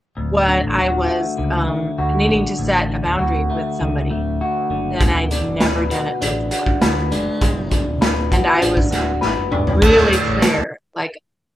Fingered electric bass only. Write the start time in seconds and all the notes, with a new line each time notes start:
0.18 D1
0.64 A1
0.78 D1
1.39 C#2
1.99 D2
2.30 A1
2.59 A1
3.05 D1
3.20 D1
3.81 C#2
4.11 D1
4.70 F#1
5.01 D1
5.47 F#1
5.62 D1
6.22 A1
6.83 D2
7.13 F#1
7.42 F#1
7.88 D1
8.03 D1
8.63 A1
8.93 D1
9.24 G#1
9.39 F#1
9.53 E1
9.67 D1
9.82 D1
10.28 A1
10.58 D1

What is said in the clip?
when I was um, needing to set a boundary with somebody. And I'd never done it before. Mm. And I was really clear like,